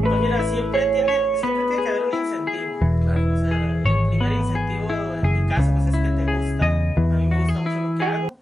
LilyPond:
<<
  \new Staff \with { instrumentName = "Clean electric guitar" } { \time 4/4 \key e \major \tempo 4 = 87 b'4 cis''4 b'4 r4 | r1 | r2. r8 gis'8 | }
  \new Staff \with { instrumentName = "Clean electric guitar" } { \time 4/4 \key e \major a8 e'8 gis'8 cis''8 b8 gis'8 e'8 gis'8 | e8 e'8 gis'8 cis''8 b8 gis'8 e'8 gis'8 | cis8 e'8 gis'8 dis''8 e8 fis'16 gis'16 e'8 gis'8 | }
  \new Staff \with { instrumentName = "Picked electric bass" } { \clef bass \time 4/4 \key e \major a,,2.~ a,,8 r8 | e,,4. gis,,2 fis,,8 | cis,4. e,8 e,4 r4 | }
>>